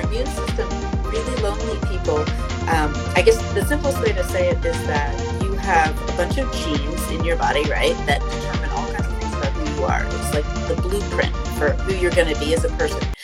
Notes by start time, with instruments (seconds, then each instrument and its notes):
Already playing: string section C3 G3 A#3 D#4, downlifter
0.03 synth pluck A#3, supersaw synth C5 D#5, grand piano D#6, kick, closed hi-hat
0.14 analog synth bass C2, synth pluck D#4, supersaw synth G4, grand piano G5, closed hi-hat
0.26 analog synth bass C2, synth pluck A#3, supersaw synth G4, grand piano G5, open hi-hat, ride
0.37 analog synth bass C2, synth pluck G4, supersaw synth A#4 D5, grand piano D6, closed hi-hat
0.48 synth pluck A#3, supersaw synth G4, grand piano G5, kick, clap, closed hi-hat
0.59 analog synth bass A#1, supersaw synth A#4 D5, synth pluck A#4, grand piano D6, closed hi-hat
0.71 analog synth bass C2, synth pluck A#3, supersaw synth G4, grand piano G5, open hi-hat, ride
0.82 analog synth bass C2, synth pluck D#4, supersaw synth G4, grand piano G5, closed hi-hat
0.93 synth pluck A#3, supersaw synth G4, grand piano G5, kick, closed hi-hat
1.04 analog synth bass C2, synth pluck G4, supersaw synth C5 D#5, grand piano D#6, closed hi-hat
1.15 analog synth bass C2, synth pluck A#3, clap, open hi-hat, ride
1.26 analog synth bass C2, synth pluck A#4, closed hi-hat
1.38 synth pluck A#3, kick, clap, closed hi-hat
1.49 analog synth bass A#1, synth pluck D#4, closed hi-hat
1.54 closed hi-hat
1.60 analog synth bass C2, synth pluck A#3, open hi-hat, ride
1.71 analog synth bass C2, synth pluck G4, closed hi-hat
1.82 string section F3 F4, synth pluck A#3, supersaw synth D5 F5, grand piano F6, kick, closed hi-hat
1.94 analog synth bass F2, synth pluck F4, supersaw synth F4, grand piano F5, closed hi-hat
2.05 analog synth bass F2, synth pluck A#3, supersaw synth F4, grand piano F5, open hi-hat, ride
2.16 analog synth bass F2, synth pluck A#4, supersaw synth C5 D#5, grand piano D#6, closed hi-hat
2.27 synth pluck A#3, supersaw synth F4, grand piano F5, kick, clap, closed hi-hat
2.38 analog synth bass D#2, synth pluck C5, supersaw synth C5 D#5, grand piano D#6, closed hi-hat
2.50 analog synth bass F2, synth pluck A#3, supersaw synth F4, grand piano F5, clap, open hi-hat, ride
2.61 analog synth bass F2, supersaw synth F4, synth pluck F4, grand piano F5, closed hi-hat
2.72 synth pluck A#3, supersaw synth F4, grand piano F5, kick, closed hi-hat
2.83 analog synth bass F2, synth pluck A#4, supersaw synth D5 F5, grand piano F6, closed hi-hat
2.94 analog synth bass F2, synth pluck A#3, open hi-hat, ride
3.06 analog synth bass F2, synth pluck C5, closed hi-hat
3.17 synth pluck A#3, kick, clap, closed hi-hat
3.28 analog synth bass D#2, synth pluck F4, closed hi-hat
3.34 closed hi-hat
3.39 analog synth bass F2, synth pluck A#3, open hi-hat, ride
3.50 analog synth bass F2, synth pluck A#4, closed hi-hat
3.62 synth pluck A#3, supersaw synth D5 F5, grand piano F6, kick, closed hi-hat
3.73 analog synth bass F2, synth pluck F4, supersaw synth F4, grand piano F5, closed hi-hat
3.84 analog synth bass F2, synth pluck A#3, supersaw synth F4, grand piano F5, open hi-hat, ride
3.95 analog synth bass F2, synth pluck A#4, supersaw synth C5 D#5, grand piano D#6, closed hi-hat
4.06 synth pluck A#3, supersaw synth F4, grand piano F5, kick, clap, closed hi-hat
4.17 analog synth bass D#2, synth pluck C5, supersaw synth D5 F5, grand piano F6, closed hi-hat
4.29 analog synth bass F2, synth pluck A#3, supersaw synth F4, grand piano F5, open hi-hat, ride
4.40 analog synth bass F2, synth pluck F4, supersaw synth F4, grand piano F5, closed hi-hat
4.51 synth pluck A#3, supersaw synth F4, grand piano F5, kick, closed hi-hat
4.62 analog synth bass F2, synth pluck A#4, supersaw synth A#4 G5, grand piano G6, closed hi-hat
4.74 analog synth bass G2, synth pluck A#3, clap, open hi-hat, ride
4.85 analog synth bass F2, synth pluck C5, closed hi-hat
4.96 synth pluck A#3, kick, clap, closed hi-hat
5.07 analog synth bass F2, synth pluck F4, closed hi-hat
5.13 closed hi-hat
5.18 analog synth bass F2, synth pluck A#3, open hi-hat, ride
5.29 analog synth bass F2, synth pluck A#4, closed hi-hat
5.41 string section G3 D#4, synth pluck A#3, supersaw synth C5 D#5, grand piano D#6, kick, closed hi-hat
5.52 analog synth bass C2, synth pluck D#4, supersaw synth G4, grand piano G5, closed hi-hat
5.63 analog synth bass C2, synth pluck A#3, supersaw synth G4, grand piano G5, open hi-hat, ride
5.74 analog synth bass C2, synth pluck G4, supersaw synth A#4 D5, grand piano D6, closed hi-hat
5.85 synth pluck A#3, supersaw synth G4, grand piano G5, kick, clap, closed hi-hat
5.97 analog synth bass A#1, synth pluck A#4, supersaw synth A#4 D5, grand piano D6, closed hi-hat
6.08 analog synth bass C2, synth pluck A#3, supersaw synth G4, grand piano G5, clap, open hi-hat, ride
6.19 analog synth bass C2, synth pluck D#4, supersaw synth G4, grand piano G5, closed hi-hat
6.30 synth pluck A#3, supersaw synth G4, grand piano G5, kick, closed hi-hat
6.41 analog synth bass C2, synth pluck G4, supersaw synth C5 D#5, grand piano D#6, closed hi-hat
6.53 analog synth bass C2, synth pluck A#3, open hi-hat, ride
6.64 analog synth bass C2, synth pluck A#4, closed hi-hat
6.75 synth pluck A#3, kick, clap, closed hi-hat
6.86 analog synth bass A#1, synth pluck D#4, closed hi-hat
6.92 closed hi-hat
6.97 analog synth bass C2, synth pluck A#3, open hi-hat, ride
7.09 analog synth bass C2, synth pluck G4, closed hi-hat
7.20 string section D3 G4, synth pluck A#3, supersaw synth A#4 D5, grand piano D6, kick, closed hi-hat
7.31 analog synth bass G1, synth pluck G4, supersaw synth G4, grand piano G5, closed hi-hat
7.42 analog synth bass G1, synth pluck A#3, supersaw synth G4, grand piano G5, open hi-hat, ride
7.53 analog synth bass G1, supersaw synth A4 C5, synth pluck A#4, grand piano C6, closed hi-hat
7.65 synth pluck A#3, supersaw synth G4, grand piano G5, kick, clap, closed hi-hat
7.76 analog synth bass F1, supersaw synth A4 C5, synth pluck D5, grand piano C6, closed hi-hat
7.87 analog synth bass G1, synth pluck A#3, supersaw synth G4, grand piano G5, open hi-hat, ride
7.98 analog synth bass G1, synth pluck G4, supersaw synth G4, grand piano G5, closed hi-hat
8.09 synth pluck A#3, supersaw synth G4, grand piano G5, kick, closed hi-hat
8.21 analog synth bass G1, supersaw synth A#4 D5, synth pluck A#4, grand piano D6, closed hi-hat
8.32 analog synth bass G1, synth pluck A#3, clap, open hi-hat, ride
8.43 analog synth bass G1, synth pluck D5, closed hi-hat
8.54 synth pluck A#3, kick, clap, closed hi-hat
8.65 analog synth bass F1, synth pluck G4, closed hi-hat
8.71 closed hi-hat
8.76 analog synth bass G1, synth pluck A#3, open hi-hat, ride
8.88 analog synth bass G1, synth pluck A#4, closed hi-hat
8.99 string section D3 F3 A3 F4, synth pluck A3, supersaw synth D5 F5, grand piano F6, kick, closed hi-hat
9.10 analog synth bass D2, synth pluck F4, supersaw synth A4, grand piano A5, closed hi-hat
9.21 analog synth bass D2, synth pluck A3, supersaw synth A4, grand piano A5, open hi-hat, ride
9.32 analog synth bass D2, synth pluck A4, supersaw synth C5 D#5, grand piano D#6, closed hi-hat
9.44 synth pluck A3, supersaw synth A4, grand piano A5, kick, clap, closed hi-hat
9.55 analog synth bass C2, supersaw synth F4 D5, synth pluck D5, grand piano D6, closed hi-hat
9.66 analog synth bass D2, synth pluck A3, supersaw synth A4, grand piano A5, clap, open hi-hat, ride
9.77 analog synth bass D2, synth pluck F4, supersaw synth A4, grand piano A5, closed hi-hat
9.88 synth pluck A3, supersaw synth A4, grand piano A5, kick, closed hi-hat
10.00 analog synth bass D2, synth pluck A4, supersaw synth D5 F5, grand piano F6, closed hi-hat
10.11 analog synth bass D2, synth pluck A3, open hi-hat, ride
10.22 analog synth bass D2, synth pluck D5, closed hi-hat
10.33 synth pluck A3, kick, clap, closed hi-hat
10.44 analog synth bass C2, synth pluck F4, closed hi-hat
10.50 closed hi-hat
10.56 analog synth bass D2, synth pluck A3, open hi-hat, ride
10.67 analog synth bass D2, synth pluck A4, closed hi-hat
10.78 string section C3 A#3 D4, synth pluck A#3, supersaw synth A#4 D5, grand piano D6, kick, closed hi-hat
10.89 analog synth bass D2, synth pluck D4, supersaw synth F4, grand piano F5, closed hi-hat
11.00 analog synth bass D2, synth pluck A#3, supersaw synth F4, grand piano F5, open hi-hat, ride
11.12 analog synth bass D2, synth pluck F4, supersaw synth A4 C5, grand piano C6, closed hi-hat
11.23 synth pluck A#3, supersaw synth F4, grand piano F5, kick, clap, closed hi-hat
11.34 analog synth bass C2, supersaw synth A#4 D5, synth pluck A#4, grand piano D6, closed hi-hat
11.45 analog synth bass D2, synth pluck A#3, supersaw synth F4, grand piano F5, open hi-hat, ride
11.56 analog synth bass D2, synth pluck D4, supersaw synth F4, grand piano F5, closed hi-hat
11.67 synth pluck A#3, supersaw synth F4, grand piano F5, kick, closed hi-hat
11.79 analog synth bass D2, synth pluck F4, supersaw synth D5 F5, grand piano F6, closed hi-hat
11.90 analog synth bass D2, synth pluck F4, kick, clap, open hi-hat, ride
12.01 analog synth bass D2, synth pluck F4, closed hi-hat
12.12 synth pluck A#3, kick, clap, closed hi-hat
12.23 analog synth bass D1, synth pluck A#3, closed hi-hat
12.29 closed hi-hat
12.35 analog synth bass D2, synth pluck A#3, open hi-hat, ride
12.46 analog synth bass D2, synth pluck C4, closed hi-hat
12.57 string section G3 A#3 D#4, synth pluck A#3, supersaw synth C5 D#5, grand piano D#6, kick, closed hi-hat, cabasa
12.68 analog synth bass C2, synth pluck D#4, supersaw synth G4, grand piano G5, closed hi-hat, cabasa
12.79 analog synth bass C2, synth pluck A#3, supersaw synth G4, grand piano G5, open hi-hat, ride
12.90 analog synth bass C2, synth pluck G4, supersaw synth A#4 D5, grand piano D6, closed hi-hat, cabasa
13.02 synth pluck A#3, supersaw synth G4, grand piano G5, kick, clap, closed hi-hat, cabasa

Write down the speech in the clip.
immune system, really lonely people. Um, I guess the simplest way to say it is that you have a bunch of genes in your body, right, that determine all kinds of things about who you are. It's like the blueprint for who you're going to be as a person.